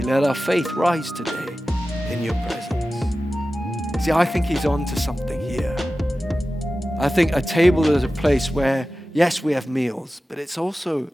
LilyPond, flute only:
\new Staff \with { instrumentName = "Flute" } { \time 4/4 \key f \minor \tempo 4 = 146 c'''8 f'''4 ees'''8 f'''8 ees'''8 f'''8 r8 | bes''8 ees''4 f''4 f''8 aes''8 r8 | bes''8 aes''4 g''8 f''4 g''8 aes''8 | f''8 c''4 c''4 c''8 ees''8 r8 |
f''8 f''4 ees''8 f''8 ees''8 f''8 r8 | f''8 r2. r8 | }